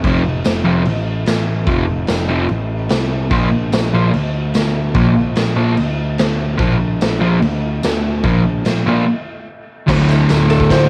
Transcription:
0.04 picked electric bass F1, distorted electric guitar F2 C3 F3, kick, crash
0.44 picked electric bass F1, snare, tambourine, crash
0.65 distorted electric guitar F2 C3 F3
0.85 picked electric bass A1, crash
1.26 picked electric bass A1, snare, tambourine, crash
1.67 picked electric bass F1, distorted electric guitar F2 C3 F3, kick, crash
2.07 picked electric bass F1, snare, tambourine, crash
2.28 distorted electric guitar F2 C3 F3
2.49 picked electric bass A1, crash
2.89 picked electric bass C2, snare, tambourine, crash
3.31 picked electric bass A#1, distorted electric guitar A#2 F3 A#3, kick, crash
3.72 picked electric bass A#1, snare, tambourine, crash
3.93 distorted electric guitar A#2 F3 A#3
4.13 picked electric bass D2, crash
4.54 picked electric bass D2, snare, tambourine, crash
4.94 picked electric bass A#1, distorted electric guitar A#2 F3 A#3, kick, crash
5.35 picked electric bass A#1, snare, tambourine, crash
5.56 distorted electric guitar A#2 F3 A#3
5.77 picked electric bass D2, crash
6.18 picked electric bass D2, snare, tambourine, crash
6.58 picked electric bass A#1, distorted electric guitar A#2 F3 A#3, kick, crash
7.01 picked electric bass A#1, snare, tambourine, crash
7.21 distorted electric guitar A#2 F3 A#3
7.42 picked electric bass D2, crash
7.83 picked electric bass D2, snare, tambourine, crash
8.23 picked electric bass A#1, distorted electric guitar A#2 F3 A#3, kick, crash
8.65 picked electric bass A#1, snare, tambourine, crash
8.86 distorted electric guitar A#2 F3 A#3
9.87 picked electric bass D1, distorted electric guitar D2 A2 D3, kick, snare, crash, tambourine
10.09 ride, tambourine
10.29 picked electric bass D1, snare, ride, tambourine
10.50 electric slide guitar A4, ride, tambourine
10.60 kick
10.70 picked electric bass D1, electric slide guitar C5, kick, snare, ride, tambourine

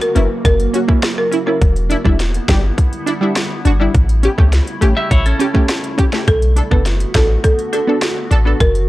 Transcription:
Already playing: ambient pad C#3 F#3 A#3 F#4, downlifter
0.01 marimba A#4, closed hi-hat
0.15 808-style bass F#1, synth stab A#3 C#4 E4, marimba B4, closed hi-hat
0.45 808-style bass F#1, marimba A#4, kick, closed hi-hat
0.60 closed hi-hat
0.73 synth stab C#4 F#4, closed hi-hat
0.88 synth stab A#3 C#4 E4, kick
1.03 cross-stick, snare, closed hi-hat
1.18 marimba A#4
1.31 synth stab C#4 E4, closed hi-hat
1.46 synth stab A#3 C#4 E4, marimba A#4
1.61 808-style bass E1, ambient pad D3 G3 B3 E4, kick, closed hi-hat
1.76 closed hi-hat
1.90 synth stab D4 E4, closed hi-hat
2.04 808-style bass E1, synth stab G3 D4 E4, kick
2.20 snare, closed hi-hat
2.34 closed hi-hat
2.48 808-style bass G1, synth stab G3 D4 G4, kick, snare, closed hi-hat
2.78 kick, closed hi-hat
2.93 closed hi-hat
3.06 synth stab D4 E4, closed hi-hat
3.21 synth stab G3 D4 E4
3.36 cross-stick, snare, closed hi-hat
3.65 808-style bass G1, synth stab D4 F#4, closed hi-hat
3.80 synth stab G3 D4 E4
3.95 808-style bass A1, ambient pad C#3 A3 E4, kick, closed hi-hat
4.09 closed hi-hat
4.23 synth stab C#4 G4, closed hi-hat
4.38 808-style bass C#2, synth stab A3 C#4 G4, kick
4.53 snare, closed hi-hat
4.67 closed hi-hat
4.81 808-style bass A1, synth stab A3 C#4 G4, closed hi-hat
4.97 clean electric guitar G4 E5
5.11 808-style bass A1, clean electric guitar E4 C#5, kick, closed hi-hat
5.26 clean electric guitar C#4 A4, closed hi-hat
5.39 synth stab C#4 G4, closed hi-hat
5.54 synth stab A3 C#4 G4, kick
5.69 cross-stick, snare, closed hi-hat
5.84 closed hi-hat
5.98 synth stab C#4 G4, kick, closed hi-hat
6.12 synth stab A3 C#4 G4, snare
6.28 808-style bass B1, ambient pad D3 B3 F#4, marimba A4, kick, closed hi-hat
6.42 closed hi-hat
6.56 synth stab D4 A4, closed hi-hat
6.71 808-style bass F#1, synth stab B3 D4 A4, marimba B4, kick
6.86 snare, closed hi-hat
7.00 closed hi-hat
7.14 808-style bass A1, synth stab B3 D4 A4, marimba A4, kick, snare, closed hi-hat
7.44 marimba A4, kick, closed hi-hat
7.59 closed hi-hat
7.73 synth stab D4 A4, marimba A4, closed hi-hat
7.87 synth stab B3 D4 A4
8.02 cross-stick, snare, closed hi-hat
8.31 808-style bass A1, synth stab D4 A4, closed hi-hat
8.45 synth stab B3 D4 A4
8.60 808-style bass F#1, marimba A#4, kick, closed hi-hat
8.75 closed hi-hat

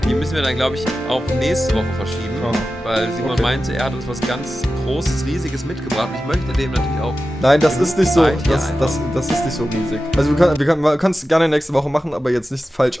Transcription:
0.02 fingered electric bass F1, grand piano F3, ambient pad F3 C4 A4, nylon-string guitar A3 A4, kick, ride
0.44 ride
0.85 nylon-string guitar D4 D5, grand piano F4 A4 C5, snare, ride
1.27 fingered electric bass F1, nylon-string guitar C4 C5, ride
1.69 fingered electric bass F1, nylon-string guitar A3 A4, grand piano F4 A4 C5, kick, ride
2.12 ride
2.53 grand piano F4 A4 C5, snare, ride
2.96 nylon-string guitar F3 F4, ride
3.37 fingered electric bass C2, grand piano C3, nylon-string guitar G3 G4, ambient pad A3 F4, kick, ride
3.79 ride
4.22 grand piano A3 C4 F4, snare, ride
4.43 ride
4.64 fingered electric bass C2, nylon-string guitar G3 G4, kick, ride
5.05 fingered electric bass C2, grand piano C3, ambient pad C3 G3 E4, kick, ride
5.48 ride
5.90 grand piano G3 C4 E4 G5, snare, ride
6.14 grand piano E5
6.33 fingered electric bass C2, kick, ride
6.55 kick
6.76 fingered electric bass D2, grand piano D3, ambient pad D3 F3 D4, nylon-string guitar G4 G5, kick, ride
7.17 ride
7.61 grand piano D4 F4, nylon-string guitar F4 F5, snare, ride
8.03 fingered electric bass D2, nylon-string guitar F4 F5, ride
8.24 ride
8.44 fingered electric bass D2, grand piano F3 D4 E4, nylon-string guitar E4 E5, kick, ride
8.87 ride
9.29 grand piano F3 D4, nylon-string guitar F5, snare, ride
9.33 nylon-string guitar F4
9.71 nylon-string guitar E4 E5, ride
10.13 fingered electric bass D2, grand piano D3, ambient pad G3 A#3 D4, nylon-string guitar D4 D5, kick, ride

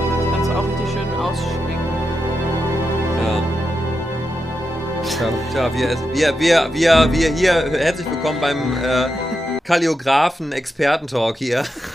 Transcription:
Already playing: double bass section E1, cello section E2, viola section G3 E4, ambient pad G4 B4 B5, violin section B4 B5 E6
1.28 double bass section E1, cello section E2, viola section G3 E4, ambient pad G4 C5 A5, violin section C5 A5 C6 F#6
4.10 double bass section E1, cello section E2, viola section G3 E4, ambient pad G4 C5 A5, violin section C5 A5
4.87 violin section G6
6.93 double bass section E1, cello section E2, harp E2, ambient pad G4 B4 G5, violin section B6, impact
7.21 harp E2
7.49 harp E3, viola section B3, violin section G4 B4 C7
7.78 harp E3
8.05 harp E2, viola section B3, violin section G4 B4
8.35 harp E3
8.63 double bass section B1, harp E2, cello section B2
8.92 harp E2
9.19 harp E3, viola section B3, violin section G4 B4
9.47 harp E2

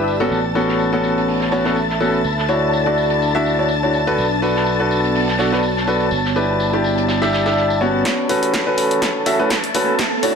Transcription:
Already playing: fingered electric bass G1, upright piano D4 E4 G4 B4, ambient pad G4 D5 A5, string section E5 E6
0.08 tambourine
0.20 upright piano B3 C#4 F#4 A4, closed hi-hat
0.31 fingered electric bass A1, ambient pad A4, string section A5 A6, tambourine
0.55 upright piano B3 C#4 F#4 A4, tambourine
0.68 ambient pad E5, snare
0.79 tambourine
0.93 upright piano B3 C#4 F#4 A4
1.04 tambourine
1.18 ambient pad B5, closed hi-hat
1.28 open hi-hat
1.41 snare
1.52 upright piano B3 C#4 F#4 C#5, tambourine
1.65 upright piano B3 C#4 F#4 A4, snare
1.76 tambourine
1.90 snare
2.00 upright piano B3 C#4 F#4 A4, tambourine
2.13 closed hi-hat
2.24 fingered electric bass D2, ambient pad D4, tambourine
2.38 snare
2.48 upright piano D4 E4 F#4 C#5, tambourine
2.73 tambourine
2.86 upright piano D4 E4 F#4 D5
2.98 tambourine
3.10 closed hi-hat
3.22 tambourine
3.35 upright piano D4 E4 F#4 E5
3.46 tambourine
3.59 upright piano D4 E4 F#4 C#5
3.69 tambourine
3.83 upright piano D4 E4 F#4 C#5
3.93 tambourine
4.07 upright piano D4 F#4 A4 B4, closed hi-hat
4.18 fingered electric bass B1, ambient pad B3, tambourine
4.41 upright piano D4 F#4 A4 B4, ambient pad F#4, tambourine
4.56 snare
4.66 tambourine
4.80 upright piano D4 F#4 A4 B4
4.91 tambourine
5.04 closed hi-hat
5.15 open hi-hat
5.28 snare
5.39 upright piano D4 F#4 A4 D5, snare, tambourine
5.52 upright piano D4 F#4 A4 B4, snare
5.63 tambourine
5.77 snare
5.87 upright piano D4 F#4 A4 B4, tambourine
6.00 closed hi-hat
6.11 fingered electric bass G1, ambient pad G4, tambourine
6.25 snare
6.36 upright piano D4 E4 G4 B4, tambourine
6.60 tambourine
6.73 upright piano D4 E4 G4 D5
6.84 tambourine
6.98 ambient pad A5, closed hi-hat
7.08 snare, tambourine
7.22 upright piano D4 E4 G4 E5, snare, tambourine
7.33 snare, tambourine
7.46 upright piano D4 E4 G4 E5, snare, tambourine
7.56 snare
7.70 tambourine
7.81 upright piano B3 C#4 F#4 C#5
8.05 ambient pad A4, string section A5 A6, kick, snare, closed hi-hat, riser
8.29 fingered electric bass A1, upright piano C#4 F#4 A4 B4, open hi-hat
8.43 closed hi-hat
8.54 kick, snare, closed hi-hat
8.59 ambient pad E5
8.67 fingered electric bass A1, upright piano C#4 F#4 A4 B4
8.73 ambient pad B5
8.78 open hi-hat
8.91 closed hi-hat
9.02 kick, snare, closed hi-hat
9.26 fingered electric bass A1, upright piano C#4 F#4 A4 E5, open hi-hat
9.39 fingered electric bass A2, upright piano C#4 F#4 A4 B4
9.50 kick, snare, closed hi-hat
9.64 closed hi-hat
9.75 fingered electric bass A1, upright piano C#4 F#4 A4 B4, open hi-hat
9.99 ambient pad D4, kick, snare, closed hi-hat
10.23 fingered electric bass D2, upright piano D4 E4 F#4 C#5, open hi-hat

